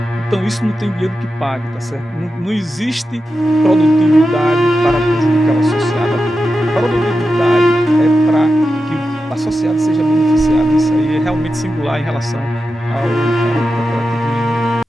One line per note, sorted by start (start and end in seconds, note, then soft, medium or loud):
0.00 2.48 A#2 medium
2.48 9.56 A#2 medium
3.31 4.14 D#4 medium
4.13 5.21 F4 medium
5.19 5.69 D#4 medium
5.67 5.73 F4 medium
5.72 5.84 G#4 medium
5.82 5.91 F4 medium
5.89 5.98 G#4 medium
5.97 6.06 F4 medium
6.04 6.13 G#4 medium
6.12 6.19 F4 medium
6.18 6.29 G#4 medium
6.27 6.38 F4 medium
6.36 6.46 G#4 medium
6.45 6.55 F4 medium
6.53 6.63 G#4 medium
6.62 6.69 F4 medium
6.67 6.78 G#4 medium
6.76 6.86 F4 medium
6.85 6.92 G#4 medium
6.91 7.03 F4 medium
7.02 7.12 G#4 medium
7.10 7.21 F4 medium
7.20 7.28 G#4 medium
7.26 7.85 F4 medium
7.86 8.64 D#4 medium
8.62 9.33 C#4 medium
9.31 11.82 D#4 medium
9.56 14.83 A#2 medium
13.01 13.58 F4 medium
13.57 14.83 A#3 medium